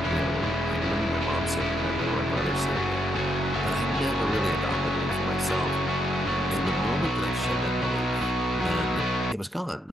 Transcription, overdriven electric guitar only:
\new Staff \with { instrumentName = "Overdriven electric guitar" } { \time 6/8 \key fis \dorian \tempo 4. = 51 <e gis cis' e'>8 <e gis cis' e'>8 <e gis cis' e'>8 <e gis cis' e'>8 <e gis cis' e'>8 <e gis cis' e'>8 | <fis, cis fis a cis' fis'>8 <fis, cis fis a cis' fis'>8 <fis, cis fis a cis' fis'>8 <fis, cis fis a cis' fis'>8 <fis, cis fis a cis' fis'>8 <fis, cis fis a cis' fis'>8 | <fis, cis fis a cis' fis'>8 <fis, cis fis a cis' fis'>8 <fis, cis fis a cis' fis'>8 <fis, cis fis a cis' fis'>8 <fis, cis fis a cis' fis'>8 <fis, cis fis a cis' fis'>8 | <b, fis b dis' fis'>8 <b, fis b dis' fis'>8 <b, fis b dis' fis'>8 <b, fis b dis' fis'>8 <b, fis b dis' fis'>8 <b, fis b dis' fis'>8 | }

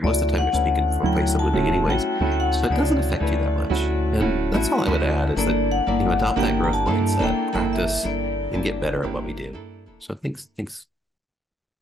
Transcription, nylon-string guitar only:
\new Staff \with { instrumentName = "Nylon-string guitar" } { \time 4/4 \key d \major \tempo 4 = 90 <cis a e' fis'>8. <a cis' e' b'>8. <fis a cis' e'>8. <a cis' e' fis'>8 <a cis' e' fis'>8 <a cis' e' fis'>8. | <cis a e' fis'>8. <cis a e' b'>8. <a cis' e' fis'>8. <a cis' e' fis'>8 <a cis' e' fis'>8 <a cis' e' fis'>8. | <bes d' e' a'>8. <bes d' e' d''>8. <bes d' e' g'>8. <bes d' e' a'>8 <bes d' e' a'>8 <bes d' e' a'>8. | <bes d' e' a'>8. <bes d' e' d''>8. <bes d' e' g'>8. <bes d' e' a'>8 <bes d' e' a'>8. <bes d' e' a'>8 | }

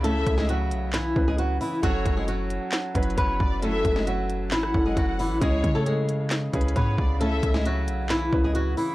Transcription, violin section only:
\new Staff \with { instrumentName = "Violin section" } { \time 4/4 \key fis \minor \tempo 4 = 134 e''4 r2. | cis''4 r4. b'8 cis''8 d''8 | e''4 r4 fis''2 | cis''4 r4. b'8 cis''8 d''8 |
e''4 r2. | }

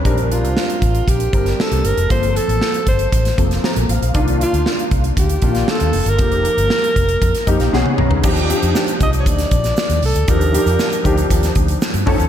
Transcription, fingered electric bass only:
\new Staff \with { instrumentName = "Fingered electric bass" } { \clef bass \time 4/4 \key ees \lydian \tempo 4 = 117 bes,,8. c,16 r8 a,,8 bes,,8 g,,8 r16 c,16 g,,16 f,,16 | g,,8. a,,16 r8 g,,8 a,,8 f,,8 r16 bes,,16 a,,16 bes,,16 | c,8. d,16 r8 c,8 d,8 bes,,8 r16 ees,16 f,,16 g,,16 | f,,8. g,,16 r8 f,,8 f,16 r16 f,16 bes,,16 b,,16 r16 b,,16 cis,16 |
ees,8. f,16 r8 c,8 d,8 bes,,8 r16 ees,16 c,16 d,16 | ees,8. f,16 r8 d,8 ees,8 d,8 r16 g,16 f,16 ees,16 | }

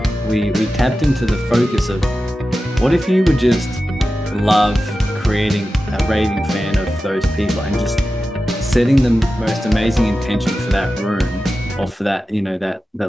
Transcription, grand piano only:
\new Staff \with { instrumentName = "Grand piano" } { \time 4/4 \key bes \mixolydian \tempo 4 = 121 << { r1 | r1 | r1 | r1 |
r2 r8 <f'' bes''>8 <d'' g''>8 <c'' f''>8~ | <c'' f''>8 r2. r8 | } \\ { <bes f' aes' d''>2.~ <bes f' aes' d''>8 r8 | <b fis' dis'' ais''>1 | <c' g' aes' ees''>1 | <bes ees' f' g' ees''>2.~ <bes ees' f' g' ees''>8 <bes f' aes' d''>8~ |
<bes f' aes' d''>2.~ <bes f' aes' d''>8 r8 | <b fis' dis'' ais''>1 | } >> }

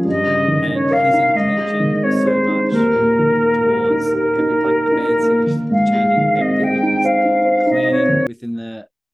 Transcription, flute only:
\new Staff \with { instrumentName = "Flute" } { \time 6/8 \key aes \major \tempo 4. = 45 ees''8. des''16 f''8 ees''8. des''16 c''8 | bes'4. bes'4. | f''8. ees''16 g''8 f''8. ees''16 des''8 | }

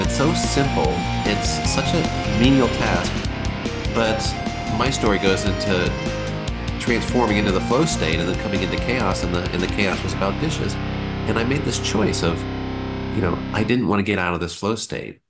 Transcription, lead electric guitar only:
\new Staff \with { instrumentName = "Lead electric guitar" } { \time 4/4 \key c \minor \tempo 4 = 148 d''8 f''4 g''4. f''8 f''8 | aes''8 f''4 c''2 r8 | r4 bes'8 c''8 \tuplet 3/2 { g''4 f''8~ f''4 f''8~ } | f''4 ees''8 ees''8 c''8 c''4 r8 |
r4 bes'8 c''8~ \tuplet 3/2 { c''4 g''8 } f''8 c''8~ | c''2. r4 | r1 | r1 | }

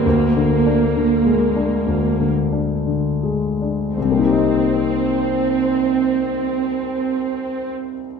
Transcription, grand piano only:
\new Staff \with { instrumentName = "Grand piano" } { \clef bass \time 4/4 \key c \minor \tempo 4 = 56 \tuplet 3/2 { d,8 d8 d'8 d8 aes8 d'8 d,8 d8 d'8 d8 aes8 d'8 } | <c, c bes ees' g' ees''>1 | }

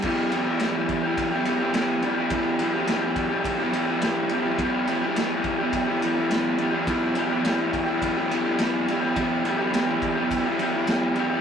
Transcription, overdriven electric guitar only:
\new Staff \with { instrumentName = "Overdriven electric guitar" } { \time 4/4 \key e \minor \tempo 4 = 105 <e b e' g'>8 <e b e' g'>16 <b e' g'>16 <e b e' g'>16 <b e' g'>8 <b e' g'>8 <b e' g'>16 <e b e' g'>16 <b e' g'>16 <e b e' g'>8 <e b e' g'>16 <b e' g'>16 | <e b e' g'>8 <e b e' g'>16 <b e' g'>16 <e b e' g'>16 <b e' g'>8 <b e' g'>8 <b e' g'>16 <e b e' g'>16 <b e' g'>16 <e b e' g'>8 <e b e' g'>16 <b e' g'>16 | <e b e' g'>8 <e b e' g'>16 <b e' g'>16 <e b e' g'>16 <b e' g'>8 <b e' g'>8 <b e' g'>16 <e b e' g'>16 <b e' g'>16 <e b e' g'>8 <e b e' g'>16 <b e' g'>16 | <e b e' g'>8 <e b e' g'>16 <b e' g'>16 <e b e' g'>16 <b e' g'>8 <b e' g'>8 <b e' g'>16 <e b e' g'>16 <b e' g'>16 <e b e' g'>8 <e b e' g'>16 <b e' g'>16 |
<e b e' g'>8 <e b e' g'>16 <b e' g'>16 <e b e' g'>16 <b e' g'>8 <b e' g'>8 <b e' g'>16 <e b e' g'>16 <b e' g'>16 <e b e' g'>8 <e b e' g'>16 <b e' g'>16 | }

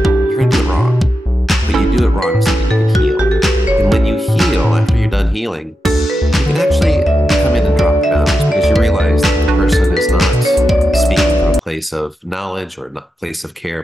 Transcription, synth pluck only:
\new Staff \with { instrumentName = "Synth pluck" } { \time 4/4 \key d \major \tempo 4 = 124 <d' e' g'>8 r8 <d' e' g'>4~ <d' e' g'>16 r4 r16 <cis' e' a'>8~ | <cis' e' a'>8 r8 <cis' e' a'>4~ <cis' e' a'>16 r4. r16 | <cis' e' a'>8 r8 <cis' e' a'>4~ <cis' e' a'>16 r4. r16 | <d' fis' a'>4~ <d' fis' a'>16 r4. r16 <d' fis' b'>8 r8 |
<d' fis' a'>4~ <d' fis' a'>16 r4. r16 <d' fis' a'>8 <d' fis' b'>8~ | <d' fis' b'>4 r2 <d' fis' b'>8 r8 | }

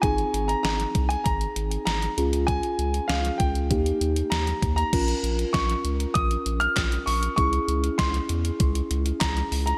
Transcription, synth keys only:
\new Staff \with { instrumentName = "Synth keys" } { \time 4/4 \key bes \dorian \tempo 4 = 98 <c' ees' aes'>2.~ <c' ees' aes'>8 <des' f' aes'>8~ | <des' f' aes'>2 <bes ees' g'>2 | <des' f' bes'>1 | <des' fes' aes'>1 | }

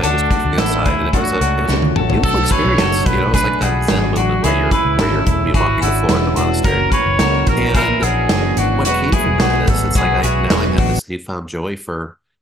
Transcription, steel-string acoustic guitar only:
\new Staff \with { instrumentName = "Steel-string acoustic guitar" } { \time 4/4 \key b \dorian \tempo 4 = 109 <d a fis'>4 <d a cis' fis'>4 <d a cis' fis'>4 <d a cis' fis'>8 <a cis' fis'>8 | <b, fis a d' fis'>8 <a d' fis'>8 <b, fis a d' fis'>8 <a d' fis'>8 <fis a d' fis'>8 <a d' fis'>8 <b, fis a d' fis'>4 | <cis e gis cis' e'>8 <gis cis' e'>8 <cis e gis cis' e'>8 <gis cis' e'>8 <e gis cis' e'>8 <gis cis' e'>8 <cis e gis cis' e'>4 | <fis, cis e ais cis' fis'>8 <e fis'>8 <fis, cis e ais cis' fis'>8 <e ais cis' fis'>8 <e ais cis' fis'>8 <e ais cis' fis'>8 <fis, cis e ais cis' fis'>4 |
<e, b, fis gis b fis'>8 <fis gis fis'>8 <e, b, fis gis b fis'>8 <fis gis b fis'>8 <fis gis b>8 <fis gis b fis'>8 <e, b, fis gis b fis'>4 | }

